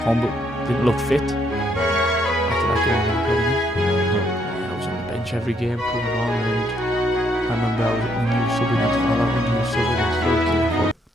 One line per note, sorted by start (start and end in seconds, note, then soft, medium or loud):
0.00 0.27 D#2 medium
0.00 0.27 D#3 medium
0.00 0.26 B3 medium
0.00 0.27 D#4 medium
0.00 0.27 D#4 loud
0.00 0.27 D#4 medium
0.00 0.27 D#5 medium
0.00 0.30 D#5 medium
0.00 0.76 G5 medium
0.28 1.52 C#2 loud
0.28 1.52 C#3 loud
0.28 1.49 A#3 medium
0.28 1.52 C#4 medium
0.28 1.52 C#4 loud
0.28 1.51 C#5 medium
0.28 1.52 C#5 medium
0.78 1.27 G#5 loud
1.27 1.75 F#5 loud
1.51 1.76 G#2 loud
1.51 1.77 G#3 loud
1.51 1.62 E4 loud
1.51 1.76 G#4 loud
1.51 1.63 G#5 loud
1.51 1.77 G#5 loud
1.76 3.71 E2 loud
1.76 1.88 B3 medium
1.76 1.88 G#4 medium
1.76 2.27 A#4 loud
1.76 2.24 C#5 loud
1.76 2.25 C#5 loud
1.76 2.25 E5 loud
1.76 1.88 G#5 medium
1.76 1.88 B5 medium
1.76 2.28 C#6 loud
1.76 2.25 C#6 loud
1.88 2.01 G#3 medium
1.88 2.01 B4 medium
1.88 2.01 E5 medium
1.88 2.00 G#5 medium
2.00 2.13 B3 medium
2.00 2.13 G#4 medium
2.00 2.13 G#5 medium
2.00 2.14 B5 medium
2.13 2.25 G#3 medium
2.13 2.25 B4 medium
2.13 2.26 E5 medium
2.13 2.24 G#5 medium
2.25 2.37 B3 medium
2.25 2.37 G#4 medium
2.25 2.50 G#4 loud
2.25 2.50 B4 loud
2.25 2.51 B4 loud
2.25 2.37 G#5 medium
2.25 3.25 G#5 loud
2.25 2.37 B5 medium
2.25 2.51 B5 loud
2.38 2.50 G#3 medium
2.38 2.50 B4 medium
2.38 2.50 E5 medium
2.38 2.49 G#5 medium
2.50 2.63 B3 medium
2.50 2.74 F#4 loud
2.50 2.63 G#4 medium
2.50 2.58 A#4 loud
2.50 2.75 A#4 loud
2.50 2.62 G#5 medium
2.50 2.59 A#5 loud
2.50 2.77 A#5 loud
2.50 2.63 B5 medium
2.63 2.75 G#3 medium
2.63 2.75 B4 medium
2.63 2.75 E5 medium
2.63 2.75 G#5 medium
2.75 2.87 B3 medium
2.75 2.82 E4 loud
2.75 2.91 G#4 loud
2.75 2.87 G#4 medium
2.75 2.91 G#4 loud
2.75 2.82 G#5 loud
2.75 2.93 G#5 loud
2.75 2.87 G#5 medium
2.75 2.87 B5 medium
2.86 2.99 G#3 medium
2.86 2.99 B4 medium
2.86 3.00 E5 medium
2.86 3.00 G#5 medium
2.91 2.99 D#4 loud
2.91 3.08 F#4 loud
2.91 3.09 F#4 loud
2.91 3.08 F#5 loud
2.99 3.12 B3 medium
2.99 3.12 G#4 medium
2.99 3.12 G#5 medium
2.99 3.13 B5 medium
3.08 3.24 C#4 loud
3.08 3.15 E4 loud
3.08 3.25 E4 loud
3.08 3.25 E5 loud
3.08 3.27 E5 loud
3.12 3.25 G#3 medium
3.12 3.25 B4 medium
3.12 3.25 E5 medium
3.12 3.25 G#5 medium
3.23 3.36 B3 medium
3.23 3.74 E4 loud
3.23 3.73 G#4 loud
3.23 3.36 G#4 medium
3.23 3.74 G#4 loud
3.23 3.75 E5 loud
3.23 3.74 G#5 loud
3.23 3.75 G#5 loud
3.23 3.37 G#5 medium
3.23 3.37 B5 medium
3.36 3.49 G#3 medium
3.36 3.49 B4 medium
3.36 3.51 E5 medium
3.36 3.50 G#5 medium
3.49 3.62 B3 medium
3.49 3.62 G#4 medium
3.49 3.62 G#5 medium
3.49 3.63 B5 medium
3.62 3.75 G#3 medium
3.62 3.75 B4 medium
3.62 3.76 E5 medium
3.62 3.76 G#5 medium
3.74 4.47 F#2 loud
3.74 5.55 F#2 medium
3.74 3.87 C#4 medium
3.74 4.26 E4 loud
3.74 3.87 F#4 medium
3.74 4.24 G#4 loud
3.74 4.25 G#4 loud
3.74 3.87 A#4 medium
3.74 4.20 C#5 medium
3.74 3.87 F#5 medium
3.74 4.25 G#5 loud
3.74 4.27 G#5 loud
3.88 4.01 A#3 medium
3.88 4.01 A#4 medium
3.88 4.01 C#5 medium
3.88 4.01 A#5 medium
4.00 4.13 C#4 medium
4.00 4.13 F#4 medium
4.00 4.14 A#4 medium
4.00 4.14 F#5 medium
4.13 4.26 A#3 medium
4.13 4.26 A#4 medium
4.13 4.26 C#5 medium
4.13 4.26 A#5 medium
4.25 5.27 C#4 medium
4.25 4.38 C#4 medium
4.25 5.27 F#4 medium
4.25 5.28 F#4 medium
4.25 4.38 F#4 medium
4.25 4.38 A#4 medium
4.25 5.28 F#5 medium
4.25 4.50 F#5 medium
4.25 4.38 F#5 medium
4.25 5.28 F#5 medium
4.38 4.52 A#3 medium
4.38 4.52 A#4 medium
4.38 4.51 C#5 medium
4.38 4.51 A#5 medium
4.51 4.64 C#4 medium
4.51 4.64 F#4 medium
4.51 4.64 A#4 medium
4.51 4.58 E5 medium
4.51 4.64 F#5 medium
4.64 4.77 A#3 medium
4.64 4.77 A#4 medium
4.64 4.77 C#5 medium
4.64 4.77 A#5 medium
4.76 4.89 C#4 medium
4.76 4.89 F#4 medium
4.76 4.89 A#4 medium
4.76 5.27 D#5 medium
4.76 4.89 F#5 medium
4.90 5.02 A#3 medium
4.90 5.03 A#4 medium
4.90 5.03 C#5 medium
4.90 5.03 A#5 medium
5.03 5.15 C#4 medium
5.03 5.15 F#4 medium
5.03 5.16 A#4 medium
5.03 5.16 F#5 medium
5.16 5.28 A#3 medium
5.16 5.28 A#4 medium
5.16 5.28 C#5 medium
5.16 5.28 A#5 medium
5.27 5.40 C#4 medium
5.27 5.40 F#4 medium
5.27 5.40 A#4 medium
5.27 5.55 C#5 medium
5.27 5.40 F#5 medium
5.41 5.53 A#3 medium
5.41 5.54 A#4 medium
5.41 5.54 C#5 medium
5.41 5.54 A#5 medium
5.54 5.66 C#4 medium
5.54 5.66 F#4 medium
5.54 5.66 A#4 medium
5.54 5.66 F#5 medium
5.66 5.79 A#3 medium
5.66 5.79 A#4 medium
5.66 5.78 C#5 medium
5.66 5.78 A#5 medium
5.78 7.73 B1 medium
5.78 5.91 D#4 medium
5.78 5.89 F#4 medium
5.78 5.91 F#4 medium
5.78 5.89 B4 loud
5.78 5.90 B4 medium
5.78 6.02 B4 loud
5.78 6.25 D#5 medium
5.78 5.90 F#5 medium
5.78 6.04 B5 loud
5.78 6.02 B5 loud
5.90 6.04 B3 medium
5.90 6.03 D#4 medium
5.90 6.03 D#5 medium
5.90 6.03 B5 medium
6.02 6.16 D#4 medium
6.02 6.29 F#4 medium
6.02 6.17 F#4 medium
6.02 6.28 A#4 medium
6.02 6.29 A#4 loud
6.02 6.16 B4 medium
6.02 6.16 F#5 medium
6.02 6.30 A#5 medium
6.02 6.28 A#5 loud
6.16 6.29 B3 medium
6.16 6.28 D#4 medium
6.16 6.28 D#5 medium
6.16 6.28 B5 medium
6.28 6.41 D#4 medium
6.28 6.79 E4 medium
6.28 6.41 F#4 medium
6.28 6.77 G#4 medium
6.28 6.77 G#4 loud
6.28 6.40 B4 medium
6.28 6.78 B4 medium
6.28 6.40 F#5 medium
6.28 6.79 G#5 loud
6.28 6.78 G#5 medium
6.40 6.54 B3 medium
6.40 6.53 D#4 medium
6.40 6.53 D#5 medium
6.40 6.53 B5 medium
6.53 6.65 D#4 medium
6.53 6.66 F#4 medium
6.53 6.65 B4 medium
6.53 6.65 F#5 medium
6.65 6.78 B3 medium
6.65 6.77 D#4 medium
6.65 6.78 D#5 medium
6.65 6.78 B5 medium
6.77 7.53 D#4 loud
6.77 6.90 D#4 medium
6.77 7.50 F#4 loud
6.77 7.15 F#4 loud
6.77 6.90 F#4 medium
6.77 6.89 B4 medium
6.77 7.27 D#5 medium
6.77 7.52 F#5 loud
6.77 6.89 F#5 medium
6.77 7.54 F#5 loud
6.89 7.03 B3 medium
6.89 7.01 D#4 medium
6.89 7.02 D#5 medium
6.89 7.02 B5 medium
7.02 7.14 D#4 medium
7.02 7.15 F#4 medium
7.02 7.14 B4 medium
7.02 7.14 F#5 medium
7.14 7.27 B3 medium
7.14 7.27 D#4 medium
7.14 7.25 G#4 loud
7.14 7.27 D#5 medium
7.14 7.27 B5 medium
7.25 7.39 D#4 medium
7.25 7.34 F#4 loud
7.25 7.39 F#4 medium
7.25 7.38 B4 medium
7.25 7.38 F#5 medium
7.25 7.77 F#5 loud
7.34 7.43 E4 medium
7.39 7.52 B3 medium
7.39 7.51 D#4 medium
7.39 7.52 F#4 loud
7.39 7.52 D#5 medium
7.39 7.52 B5 medium
7.51 7.76 C#4 medium
7.51 7.63 D#4 medium
7.51 7.77 E4 loud
7.51 7.77 E4 medium
7.51 7.64 F#4 medium
7.51 7.64 B4 medium
7.51 7.76 E5 loud
7.51 7.78 E5 medium
7.51 7.64 F#5 medium
7.63 7.76 B3 medium
7.63 7.77 D#4 medium
7.63 7.76 D#5 medium
7.63 7.76 B5 medium
7.76 8.73 A#1 medium
7.76 7.88 A#3 medium
7.76 8.02 B3 medium
7.76 8.01 D#4 loud
7.76 7.88 E4 medium
7.76 7.88 C#5 medium
7.76 8.00 D#5 loud
7.76 8.02 D#5 loud
7.76 7.88 G5 medium
7.76 8.73 G5 loud
7.89 8.01 C#4 medium
7.89 8.01 G4 medium
7.89 8.01 E5 medium
7.89 8.01 A#5 medium
8.01 8.27 G3 medium
8.01 8.14 A#3 medium
8.01 8.25 B3 medium
8.01 8.10 B3 loud
8.01 8.13 E4 medium
8.01 8.27 B4 medium
8.01 8.09 B4 medium
8.01 8.13 C#5 medium
8.01 8.13 G5 medium
8.13 8.26 C#4 medium
8.13 8.26 G4 medium
8.13 8.25 E5 medium
8.13 8.25 A#5 medium
8.25 9.72 A#3 loud
8.25 8.37 A#3 medium
8.25 9.71 C#4 loud
8.25 9.74 C#4 loud
8.25 8.37 E4 medium
8.25 9.70 C#5 loud
8.25 9.74 C#5 loud
8.25 8.37 C#5 medium
8.25 8.37 G5 medium
8.38 8.50 C#4 medium
8.38 8.50 G4 medium
8.38 8.50 E5 medium
8.38 8.50 A#5 medium
8.50 8.62 A#3 medium
8.50 8.62 E4 medium
8.50 8.63 C#5 medium
8.50 8.63 G5 medium
8.62 8.75 C#4 medium
8.62 8.75 G4 medium
8.62 8.75 E5 medium
8.62 8.75 A#5 medium
8.74 9.73 B1 loud
8.74 9.45 B2 loud
8.74 8.85 D#4 medium
8.74 8.86 F#4 medium
8.74 9.23 D#5 loud
8.74 8.86 F#5 medium
8.74 8.86 B5 medium
8.86 8.99 B3 medium
8.86 8.97 D#4 medium
8.86 8.99 D#5 medium
8.86 8.99 D#6 medium
8.98 9.10 D#4 medium
8.98 9.11 F#4 medium
8.98 9.12 F#5 medium
8.98 9.12 B5 medium
9.11 9.24 B3 medium
9.11 9.22 D#4 medium
9.11 9.24 D#5 medium
9.11 9.24 D#6 medium
9.23 9.35 D#4 medium
9.23 9.35 F#4 medium
9.23 9.74 C#5 loud
9.23 9.35 F#5 medium
9.23 9.36 B5 medium
9.36 9.49 B3 medium
9.36 9.47 D#4 medium
9.36 9.49 D#5 medium
9.36 9.49 D#6 medium
9.48 9.60 D#4 medium
9.48 9.61 F#4 medium
9.48 9.61 F#5 medium
9.48 9.61 B5 medium
9.61 9.73 B3 medium
9.61 9.73 D#4 medium
9.61 9.73 D#5 medium
9.61 9.73 D#6 medium
9.73 10.69 E2 loud
9.73 9.85 G#3 medium
9.73 9.98 E4 loud
9.73 9.84 G#4 loud
9.73 9.85 G#4 medium
9.73 9.81 G#4 loud
9.73 10.70 B4 loud
9.73 9.85 G#5 medium
9.73 9.98 G#5 loud
9.73 9.85 G#5 loud
9.73 9.85 B5 medium
9.85 9.98 B3 medium
9.85 9.98 B4 medium
9.85 9.98 E5 medium
9.85 9.97 G#5 medium
9.97 10.10 G#3 medium
9.97 10.23 D#4 loud
9.97 10.21 F#4 loud
9.97 10.06 F#4 loud
9.97 10.10 G#4 medium
9.97 10.22 F#5 loud
9.97 10.24 F#5 loud
9.97 10.09 G#5 medium
9.97 10.10 B5 medium
10.10 10.22 B3 medium
10.10 10.22 B4 medium
10.10 10.22 E5 medium
10.10 10.21 G#5 medium
10.22 10.34 G#3 medium
10.22 10.70 B3 loud
10.22 10.70 E4 loud
10.22 10.34 G#4 medium
10.22 10.72 E5 loud
10.22 10.71 E5 loud
10.22 10.33 G#5 medium
10.22 10.34 B5 medium
10.34 10.47 B3 medium
10.34 10.47 B4 medium
10.34 10.46 E5 medium
10.34 10.45 G#5 medium
10.47 10.59 G#3 medium
10.47 10.59 G#4 medium
10.47 10.58 G#5 medium
10.47 10.59 B5 medium
10.59 10.71 B3 medium
10.59 10.71 B4 medium
10.59 10.71 E5 medium
10.59 10.71 G#5 medium
10.70 10.91 F#2 loud
10.70 10.83 E3 medium
10.70 10.91 B3 loud
10.70 10.91 D#4 loud
10.70 10.83 F#4 medium
10.70 10.91 A#4 loud
10.70 10.91 D#5 loud
10.70 10.82 F#5 medium
10.70 10.82 A#5 medium
10.83 10.91 F#3 medium
10.83 10.91 E4 medium
10.83 10.91 E5 medium
10.83 10.91 C#6 medium